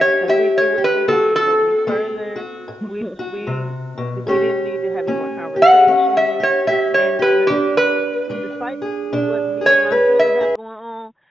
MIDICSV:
0, 0, Header, 1, 3, 480
1, 0, Start_track
1, 0, Tempo, 803213
1, 637, Time_signature, 4, 2, 24, 8
1, 6308, End_track
2, 0, Start_track
2, 0, Title_t, "Resonator guitar played with a steel bar"
2, 0, Program_c, 0, 25
2, 7, Note_on_c, 0, 73, 80
2, 158, Note_off_c, 0, 73, 0
2, 176, Note_on_c, 0, 76, 79
2, 322, Note_off_c, 0, 76, 0
2, 345, Note_on_c, 0, 73, 79
2, 486, Note_off_c, 0, 73, 0
2, 503, Note_on_c, 0, 71, 84
2, 645, Note_off_c, 0, 71, 0
2, 647, Note_on_c, 0, 69, 73
2, 797, Note_off_c, 0, 69, 0
2, 811, Note_on_c, 0, 69, 92
2, 1269, Note_off_c, 0, 69, 0
2, 3359, Note_on_c, 0, 78, 99
2, 3667, Note_off_c, 0, 78, 0
2, 3687, Note_on_c, 0, 76, 83
2, 3836, Note_off_c, 0, 76, 0
2, 3845, Note_on_c, 0, 73, 77
2, 3987, Note_on_c, 0, 76, 74
2, 3995, Note_off_c, 0, 73, 0
2, 4146, Note_off_c, 0, 76, 0
2, 4149, Note_on_c, 0, 73, 77
2, 4307, Note_off_c, 0, 73, 0
2, 4315, Note_on_c, 0, 71, 87
2, 4464, Note_on_c, 0, 67, 86
2, 4471, Note_off_c, 0, 71, 0
2, 4625, Note_off_c, 0, 67, 0
2, 4645, Note_on_c, 0, 71, 99
2, 5106, Note_off_c, 0, 71, 0
2, 5773, Note_on_c, 0, 73, 95
2, 6075, Note_off_c, 0, 73, 0
2, 6092, Note_on_c, 0, 76, 80
2, 6308, Note_off_c, 0, 76, 0
2, 6308, End_track
3, 0, Start_track
3, 0, Title_t, "Steel-string acoustic guitar"
3, 0, Program_c, 1, 25
3, 0, Note_on_c, 1, 52, 68
3, 0, Note_on_c, 1, 61, 66
3, 0, Note_on_c, 1, 67, 55
3, 0, Note_on_c, 1, 73, 67
3, 122, Note_off_c, 1, 52, 0
3, 160, Note_off_c, 1, 67, 0
3, 166, Note_on_c, 1, 57, 67
3, 168, Note_on_c, 1, 67, 65
3, 457, Note_off_c, 1, 67, 0
3, 464, Note_on_c, 1, 67, 57
3, 605, Note_off_c, 1, 57, 0
3, 617, Note_off_c, 1, 73, 0
3, 618, Note_off_c, 1, 61, 0
3, 620, Note_off_c, 1, 67, 0
3, 644, Note_on_c, 1, 50, 73
3, 646, Note_on_c, 1, 60, 64
3, 656, Note_on_c, 1, 66, 62
3, 1083, Note_off_c, 1, 50, 0
3, 1113, Note_off_c, 1, 60, 0
3, 1118, Note_on_c, 1, 57, 66
3, 1121, Note_on_c, 1, 60, 63
3, 1401, Note_off_c, 1, 66, 0
3, 1408, Note_on_c, 1, 66, 55
3, 1560, Note_off_c, 1, 57, 0
3, 1598, Note_off_c, 1, 60, 0
3, 1601, Note_on_c, 1, 45, 67
3, 1890, Note_off_c, 1, 66, 0
3, 1906, Note_on_c, 1, 66, 64
3, 2042, Note_off_c, 1, 45, 0
3, 2072, Note_on_c, 1, 48, 69
3, 2371, Note_off_c, 1, 48, 0
3, 2376, Note_on_c, 1, 47, 63
3, 2540, Note_off_c, 1, 66, 0
3, 2548, Note_off_c, 1, 47, 0
3, 2550, Note_on_c, 1, 45, 77
3, 2557, Note_on_c, 1, 61, 61
3, 2561, Note_on_c, 1, 67, 62
3, 2565, Note_on_c, 1, 73, 68
3, 2996, Note_off_c, 1, 45, 0
3, 3027, Note_off_c, 1, 61, 0
3, 3032, Note_on_c, 1, 57, 64
3, 3036, Note_on_c, 1, 61, 60
3, 3316, Note_off_c, 1, 67, 0
3, 3323, Note_on_c, 1, 67, 54
3, 3477, Note_off_c, 1, 57, 0
3, 3506, Note_off_c, 1, 61, 0
3, 3506, Note_on_c, 1, 52, 63
3, 3513, Note_on_c, 1, 61, 67
3, 3807, Note_off_c, 1, 67, 0
3, 3824, Note_on_c, 1, 67, 59
3, 3954, Note_off_c, 1, 52, 0
3, 3986, Note_on_c, 1, 57, 66
3, 3989, Note_off_c, 1, 67, 0
3, 3997, Note_on_c, 1, 67, 63
3, 4290, Note_off_c, 1, 67, 0
3, 4297, Note_on_c, 1, 67, 61
3, 4434, Note_off_c, 1, 57, 0
3, 4452, Note_off_c, 1, 61, 0
3, 4456, Note_off_c, 1, 67, 0
3, 4458, Note_off_c, 1, 73, 0
3, 4482, Note_on_c, 1, 52, 76
3, 4482, Note_on_c, 1, 62, 61
3, 4922, Note_off_c, 1, 52, 0
3, 4958, Note_on_c, 1, 56, 62
3, 4961, Note_off_c, 1, 62, 0
3, 4963, Note_on_c, 1, 62, 61
3, 5269, Note_on_c, 1, 68, 57
3, 5400, Note_off_c, 1, 56, 0
3, 5452, Note_off_c, 1, 62, 0
3, 5454, Note_on_c, 1, 62, 63
3, 5457, Note_on_c, 1, 47, 70
3, 5741, Note_off_c, 1, 68, 0
3, 5743, Note_on_c, 1, 68, 57
3, 5890, Note_off_c, 1, 47, 0
3, 5920, Note_on_c, 1, 56, 65
3, 5927, Note_on_c, 1, 71, 69
3, 6217, Note_off_c, 1, 68, 0
3, 6219, Note_on_c, 1, 68, 60
3, 6308, Note_off_c, 1, 56, 0
3, 6308, Note_off_c, 1, 62, 0
3, 6308, Note_off_c, 1, 68, 0
3, 6308, Note_off_c, 1, 71, 0
3, 6308, End_track
0, 0, End_of_file